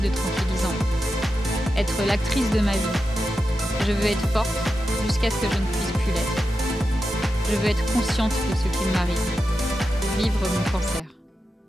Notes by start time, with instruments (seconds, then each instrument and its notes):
Already playing: supersaw synth C4 A4 A5
0.05 analog synth bass A1, string section C3 E3 A3 E4, synth pluck A3, closed hi-hat
0.16 analog synth bass A1, synth pluck A3, supersaw synth A4 C5 C6, open hi-hat, ride
0.27 analog synth bass A1, string section C3 E3 A3 E4, synth pluck E4, closed hi-hat
0.38 synth pluck A3, supersaw synth A4 C5 C6, kick, clap, closed hi-hat
0.48 analog synth bass A1, string section C3 E3 A3 E4, synth pluck A3, closed hi-hat
0.59 analog synth bass A1, synth pluck E4, open hi-hat, ride
0.70 analog synth bass A1, string section C3 E3 A3 E4, synth pluck A3, closed hi-hat
0.80 string section C3 E3 A3 E4, synth pluck A3, supersaw synth A4 C5 C6, kick, closed hi-hat
0.91 analog synth bass A1, synth pluck E4, closed hi-hat
1.02 analog synth bass A1, string section C3 E3 A3 E4, synth pluck A3, open hi-hat, ride
1.13 analog synth bass A1, synth pluck A3, supersaw synth A4 C5 C6, closed hi-hat
1.23 string section E3 A3 E4, synth pluck E4, kick, clap, closed hi-hat
1.34 analog synth bass A1, synth pluck A3, closed hi-hat
1.45 analog synth bass A1, string section C3 E3 A3 E4, synth pluck A3, supersaw synth C4 A4 A5, open hi-hat, ride
1.55 analog synth bass A1, synth pluck E4, closed hi-hat
1.66 string section C3 E3 A3 E4, synth pluck A3, supersaw synth C4 A4 A5, kick, closed hi-hat
1.77 analog synth bass A1, string section C3 E3 A3 E4, synth pluck A3, closed hi-hat
1.88 analog synth bass A1, synth pluck E4, supersaw synth A4 C5 C6, open hi-hat, ride
1.98 analog synth bass A1, string section C3 E3 A3 E4, synth pluck A3, closed hi-hat
2.09 synth pluck A3, supersaw synth A4 C5 C6, kick, clap, closed hi-hat
2.20 analog synth bass A1, string section C3 E3 A3 E4, synth pluck E4, closed hi-hat
2.31 analog synth bass A1, synth pluck A3, open hi-hat, ride
2.41 analog synth bass A1, string section C3 E3 A3 E4, synth pluck A3, closed hi-hat
2.52 string section C3 F3 A3 E4, synth pluck E4, supersaw synth C5 E5 E6, kick, closed hi-hat
2.63 analog synth bass A1, synth pluck A3, closed hi-hat
2.73 analog synth bass A1, string section C3 F3 A3 E4, synth pluck A3, open hi-hat, ride
2.84 analog synth bass A1, synth pluck E4, supersaw synth C5 E5 E6, closed hi-hat
2.95 string section C3 F3 E4, synth pluck A3, kick, clap, closed hi-hat
3.06 analog synth bass A1, synth pluck A3, closed hi-hat
3.16 analog synth bass A1, string section C3 F3 A3 E4, synth pluck E4, supersaw synth A4 C5 C6, open hi-hat, ride
3.27 analog synth bass A1, synth pluck A3, closed hi-hat
3.38 string section C3 F3 A3 E4, synth pluck A3, supersaw synth A4 C5 C6, kick, closed hi-hat
3.48 analog synth bass A1, string section C3 F3 A3 E4, synth pluck E4, closed hi-hat
3.59 analog synth bass A1, synth pluck A3, supersaw synth C5 E5 E6, open hi-hat, ride
3.70 analog synth bass A1, string section C3 F3 A3 E4, synth pluck A3, closed hi-hat
3.80 synth pluck E4, supersaw synth C5 E5 E6, kick, clap, closed hi-hat
3.91 analog synth bass A1, string section C3 F3 A3 E4, synth pluck A3, closed hi-hat
4.02 analog synth bass A1, synth pluck A3, open hi-hat, ride
4.13 analog synth bass A1, string section C3 F3 A3 E4, synth pluck E4, closed hi-hat
4.23 string section C3 F3 A3 E4, synth pluck A3, supersaw synth C5 E5 E6, kick, closed hi-hat
4.34 analog synth bass A1, synth pluck A3, closed hi-hat
4.45 analog synth bass A1, string section C3 F3 A3 E4, synth pluck E4, open hi-hat, ride
4.55 analog synth bass A1, synth pluck A3, supersaw synth C5 E5 E6, closed hi-hat
4.66 string section C3 F3 A3 E4, synth pluck A3, kick, clap, closed hi-hat
4.77 analog synth bass A1, synth pluck E4, closed hi-hat
4.88 analog synth bass A1, string section C3 F3 A3 E4, synth pluck A3, supersaw synth A4 C5 C6, open hi-hat, ride
4.98 analog synth bass A1, synth pluck A3, closed hi-hat
5.09 string section C3 F3 A3 E4, synth pluck E4, supersaw synth A4 C5 C6, kick, closed hi-hat
5.20 analog synth bass A1, string section C3 F3 A3 E4, synth pluck A3, closed hi-hat
5.31 analog synth bass A1, synth pluck A3, supersaw synth G4 B4 B5, open hi-hat, ride
5.41 analog synth bass A1, string section C3 F3 A3 E4, synth pluck E4, closed hi-hat
5.52 synth pluck A3, supersaw synth F4 A4 A5, kick, clap, closed hi-hat
5.63 analog synth bass A1, string section C3 F3 A3 E4, synth pluck A3, closed hi-hat
5.73 analog synth bass A1, synth pluck E4, open hi-hat, ride
5.84 analog synth bass A1, string section C3 F3 A3 E4, synth pluck A3, closed hi-hat
5.95 string section C3 E3 A3 E4, synth pluck A3, supersaw synth A4 C5 C6, kick, closed hi-hat
6.06 analog synth bass A1, synth pluck E4, closed hi-hat
6.16 analog synth bass A1, string section C3 E3 A3 E4, synth pluck A3, open hi-hat, ride
6.27 analog synth bass A1, synth pluck A3, supersaw synth A4 C5 C6, closed hi-hat
6.38 string section C3 E3 A3 E4, synth pluck E4, kick, clap, closed hi-hat
6.48 analog synth bass A1, synth pluck A3, closed hi-hat
6.59 analog synth bass A1, string section C3 E3 A3 E4, synth pluck A3, supersaw synth C4 A4 A5, open hi-hat, ride
6.70 analog synth bass A1, synth pluck E4, closed hi-hat
6.80 string section C3 E3 A3 E4, synth pluck A3, supersaw synth C4 A4 A5, kick, closed hi-hat
6.91 analog synth bass A1, string section C3 E3 A3 E4, synth pluck A3, closed hi-hat
7.02 analog synth bass A1, synth pluck E4, supersaw synth A4 C5 C6, open hi-hat, ride
7.13 analog synth bass A1, string section C3 E3 A3 E4, synth pluck A3, closed hi-hat
7.23 supersaw synth A4 C5 C6, kick, clap, closed hi-hat
7.34 analog synth bass A1, string section C3 E3 A3 E4, synth pluck E4, closed hi-hat
7.45 analog synth bass A1, synth pluck A3, open hi-hat, ride
7.56 analog synth bass A1, string section C3 E3 A3 E4, synth pluck A3, closed hi-hat
7.66 string section C3 E3 A3 E4, synth pluck E4, supersaw synth A4 C5 C6, kick, closed hi-hat
7.77 analog synth bass A1, synth pluck A3, closed hi-hat
7.88 analog synth bass A1, string section C3 E3 A3 E4, synth pluck A3, open hi-hat, ride
7.98 analog synth bass A1, synth pluck E4, supersaw synth A4 C5 C6, closed hi-hat
8.09 string section C3 E3 A3 E4, synth pluck A3, kick, clap, closed hi-hat
8.20 analog synth bass A1, synth pluck A3, closed hi-hat
8.30 analog synth bass A1, string section C3 E3 A3 E4, supersaw synth C4 A4 A5, synth pluck E4, open hi-hat, ride
8.41 analog synth bass A1, synth pluck A3, closed hi-hat
8.52 string section C3 E3 A3 E4, synth pluck A3, supersaw synth C4 A4 A5, kick, closed hi-hat
8.63 analog synth bass A1, string section C3 E3 A3 E4, synth pluck E4, closed hi-hat
8.73 analog synth bass A1, synth pluck A3, supersaw synth A4 C5 C6, open hi-hat, ride
8.84 analog synth bass A1, string section C3 E3 A3 E4, synth pluck A3, closed hi-hat
8.95 synth pluck E4, supersaw synth A4 C5 C6, kick, clap, closed hi-hat
9.05 analog synth bass A1, string section C3 E3 A3 E4, synth pluck A3, closed hi-hat
9.16 analog synth bass A1, synth pluck A3, open hi-hat, ride
9.27 analog synth bass A1, string section C3 E3 A3 E4, synth pluck E4, closed hi-hat
9.38 string section C3 G3 A3 E4, synth pluck G3, supersaw synth B4 D5 D6, kick, closed hi-hat
9.48 analog synth bass A1, synth pluck G3, closed hi-hat
9.59 analog synth bass A1, string section C3 G3 A3 E4, synth pluck C4, open hi-hat, ride
9.70 analog synth bass A1, synth pluck G3, supersaw synth B4 D5 D6, closed hi-hat
9.80 string section C3 G3 A3 E4, kick, clap, closed hi-hat
9.91 analog synth bass A1, synth pluck C4, closed hi-hat
10.02 analog synth bass A1, string section C3 G3 A3 E4, synth pluck G3, supersaw synth G4 B4 B5, open hi-hat, ride
10.13 analog synth bass A1, synth pluck G3, closed hi-hat
10.23 string section C3 G3 A3 E4, synth pluck C4, supersaw synth G4 B4 B5, kick, closed hi-hat
10.34 analog synth bass A1, string section C3 G3 A3 E4, synth pluck G3, closed hi-hat
10.45 analog synth bass A1, synth pluck G3, supersaw synth B4 D5 D6, open hi-hat, ride
10.55 analog synth bass A1, string section C3 G3 A3 E4, synth pluck C4, closed hi-hat
10.66 synth pluck G3, supersaw synth B4 D5 D6, kick, clap, closed hi-hat
10.77 analog synth bass A1, string section C3 G3 A3 E4, synth pluck G3, closed hi-hat
10.88 analog synth bass A1, synth pluck C4, open hi-hat, ride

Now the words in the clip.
de tranquillisants. Être l'actrice de ma vie. Je veux être forte, jusqu'à ce que je ne puisse plus l'être. Je veux être consciente de ce qu'il m'arrive. Vivre mon cancer.